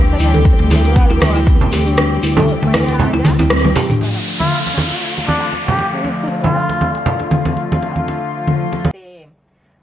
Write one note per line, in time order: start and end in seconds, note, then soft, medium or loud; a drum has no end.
0.00 0.15 D2 loud
0.00 3.97 E3 medium
0.00 3.97 G3 medium
0.00 3.97 C4 medium
0.00 3.97 G4 medium
0.19 0.53 D2 loud
0.19 0.27 E4 medium
0.19 open hi-hat medium
0.19 cabasa medium
0.34 0.45 A4 medium
0.34 mid tom medium
0.34 muted conga soft
0.34 high conga medium
0.34 cabasa soft
0.45 kick loud
0.45 cabasa soft
0.59 1.04 D2 loud
0.59 0.65 A3 medium
0.59 muted conga medium
0.70 0.78 E4 loud
0.70 open hi-hat medium
0.70 high conga medium
0.70 cabasa medium
0.84 muted conga soft
0.84 cabasa soft
0.96 1.09 C4 medium
0.96 kick loud
0.96 cabasa soft
1.10 1.18 D2 loud
1.10 1.20 E4 loud
1.10 muted conga medium
1.21 1.67 D2 medium
1.21 cross-stick medium
1.21 open hi-hat medium
1.21 high conga medium
1.21 cabasa medium
1.35 1.46 E4 loud
1.35 cabasa soft
1.47 1.60 C4 medium
1.47 kick loud
1.47 muted conga soft
1.47 cabasa soft
1.61 low conga medium
1.72 2.18 D2 loud
1.72 1.85 G4 medium
1.72 open hi-hat medium
1.72 muted conga medium
1.72 cabasa medium
1.86 1.96 D4 medium
1.86 cabasa medium
1.97 2.10 D4 medium
1.97 cross-stick medium
1.97 muted conga medium
1.97 cabasa soft
2.23 2.56 D2 loud
2.23 2.31 E4 medium
2.23 open hi-hat medium
2.23 cabasa medium
2.37 2.48 A4 medium
2.37 mid tom medium
2.37 muted conga soft
2.37 high conga medium
2.37 low conga medium
2.37 cabasa soft
2.48 cabasa soft
2.62 3.07 D2 loud
2.62 2.69 A3 medium
2.62 muted conga medium
2.74 2.82 E4 loud
2.74 cross-stick medium
2.74 open hi-hat medium
2.74 high conga medium
2.74 cabasa medium
2.88 muted conga soft
2.88 cabasa soft
2.99 3.12 C4 medium
2.99 low conga medium
2.99 cabasa soft
3.13 3.22 D2 loud
3.13 3.24 E4 loud
3.13 muted conga medium
3.24 3.64 D2 medium
3.24 open hi-hat medium
3.24 mid tom medium
3.24 high conga medium
3.24 cabasa loud
3.39 3.49 E4 loud
3.39 high conga loud
3.39 cabasa soft
3.50 3.63 C4 medium
3.50 cross-stick medium
3.50 high tom medium
3.50 muted conga soft
3.50 cabasa soft
3.64 3.73 D2 medium
3.64 high tom medium
3.64 high conga medium
3.76 3.88 G4 medium
3.76 open hi-hat medium
3.76 muted conga medium
3.76 low conga medium
3.76 cabasa medium
3.90 4.00 D4 medium
3.90 mid tom medium
3.90 high conga medium
3.90 cabasa medium
4.01 8.91 D3 medium
4.01 8.91 F3 medium
4.01 8.91 A3 medium
4.01 8.91 F4 medium
4.01 crash medium
4.01 downlifter medium
4.01 muted conga soft
4.40 4.60 F4 medium
4.40 mid tom medium
4.40 muted conga soft
4.40 high conga medium
4.67 muted conga soft
4.78 high conga medium
4.91 muted conga soft
5.18 muted conga soft
5.28 5.49 D4 medium
5.28 high conga medium
5.53 muted conga soft
5.67 5.87 G4 medium
5.67 low conga medium
5.79 muted conga medium
6.04 muted conga soft
6.44 6.95 F4 medium
6.44 mid tom medium
6.44 muted conga soft
6.44 high conga medium
6.44 low conga medium
6.69 muted conga soft
6.81 high conga medium
6.95 muted conga soft
7.06 low conga loud
7.20 muted conga soft
7.31 mid tom medium
7.31 high conga medium
7.45 high conga medium
7.57 muted conga soft
7.72 high conga loud
7.82 muted conga soft
7.96 high conga medium
8.08 muted conga soft
8.47 mid tom medium
8.47 muted conga soft
8.47 high conga medium
8.73 muted conga soft
8.85 high conga medium